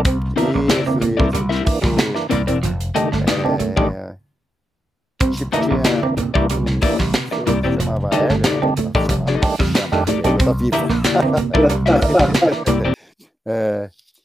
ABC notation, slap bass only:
X:1
M:4/4
L:1/16
Q:1/4=93
K:Cmix
V:1 name="Slap bass" clef=bass
C,,2 z B,,, z3 C,, C,,2 z B,,, z2 C,, E,,, | F,,,2 z G,,, z3 A,,, z8 | C,,2 z B,,, z3 C,, C,,2 z B,,, z2 C,, E,,, | F,,,2 z G,,, z3 A,,, F,,,2 z F,, z F,, z =B,,, |
C,,2 z B,,, z3 C,, C,,2 z B,,, z2 C,, E,,, |]